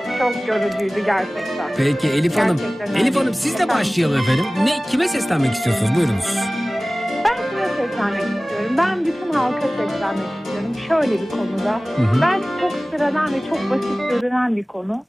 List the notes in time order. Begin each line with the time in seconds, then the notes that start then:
0.03 G1 D3 F#3 B3 D4 G4 F#5
0.32 D3 F#3 B3 D4 G4
0.50 G3 E5
0.60 D2 D3 F#3 B3 D4 G4
0.89 D3 F#3 B3 D4 G4 D5
1.17 F1 D#3 F3 C4 D#4 A4 C5
1.35 A3 D#5
1.45 F3 C4 D#4 A4
1.63 F3 D5
1.73 C2 D#3 F3 C4 D#4 A4 C5
2.02 F3 C4 D#4 A4
2.29 A#1 D3 F3 A#3 D4 A4
2.57 D3 F3 A#3 D4 A4
2.86 A#1 D3 F3 A#3 D4 A4
3.13 C2 D3 F3 A#3 D4 A4
3.42 D2 D3 A3 C4 F#4 A4
3.70 D3 A3 C4 F#4 A4
3.98 A1 D3 A3 C4 F#4 A4
4.16 F#4 C6
4.26 D3 A3 C4 F#4 A4
4.43 A#3 G5
4.54 G1 D3 F3 A#3 D4 G4 A5
4.83 D3 F3 A#3 D4 G4
5.00 A#3 G5
5.11 D2 D3 F3 A#3 D4 G4
5.39 D3 F3 A3 A#3 D4 G4 F5
5.67 C2 C3 G3 A#3 E4 G4 E5
5.83 A#3 G5
5.95 C3 G3 A#3 E4 G4
6.12 A3 F5
6.22 G2 C3 G3 A#3 E4 G4 E5
6.36 G5
6.41 A#3
6.52 C3 G3 A#3 E4 G4
6.66 G3 E5
6.78 F2 F3 A3 C4 D4 A4 F5
7.08 F3 C4 D4 A4
7.24 A3 F5
7.35 C2 F3 C4 D4 A4 C5
7.53 F3 D5
7.65 F3 C4 D4 A4
7.81 E3 C5
7.91 E2 D3 E3 G3 A#3 D4 E4 G4 A#4
8.08 G3 D5
8.20 E3 G3 A#3 D4 E4 G4 A#4
8.36 E3 C#5
8.48 A1 C#3 E3 G3 A3 C#4 E4 G4 A4
8.77 C#3 E3 G3 A3 C#4 E4 G4 A4
9.04 D2 D3 F3 C4 D4 A4
9.32 A#1 D3 F3 C4 D4 A4
9.49 D4
9.60 C2 D3 F3 C4 D4 A4
9.77 D4
9.88 D2 D3 F3 C4 D4 E4 A4
10.04 C4 D4 D#4 A4
10.16 A1 D#3 G3 C4 G4 A4
10.45 C2 D#3 G3 C4 G4 A4
10.72 D2 D3 A3 C4 F#4 A4
11.01 F#2 D3 A3 C4 F#4 A4
11.18 C4 F#4 A4
11.29 G2 D3 F3 A#3 D4 G4
11.46 D3
11.56 E2 D3 F3 A#3 D4 G4
11.73 A3
11.85 F2 D3 F3 A#3 D4 G4
11.94 D4
12.04 F4
12.12 G2 D3 F3 A#3 D4 G4 A4
12.30 A#3 D4 G4
12.40 D2 D3 F3 C4 D4 F4 A4
12.59 C4
12.69 E2 D3 F3 C4 D4 A4
12.97 G2 D3 F3 B3 D4 G4
13.26 F2 D3 F3 B3 D4 G4
13.43 B3 D4 G4
13.54 E2 C3 G3 B3 E4 G4
13.82 D2 C3 G3 B3 E4 G4
13.99 D4
14.10 C2 C3 G3 B3 C4 E4 G4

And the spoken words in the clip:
Çok yorucuydu gerçekten. Peki Elif Hanım. Gerçekten Elif Hanım öyleydi. siz de Efendim? başlayalım efendim. Ne kime seslenmek istiyorsunuz? Buyurunuz. Ben kime seslenmek istiyorum? Ben bütün halka seslenmek istiyorum. Şöyle bir konuda. Hı hı. Belki çok sıradan ve çok basit görünen bir konu.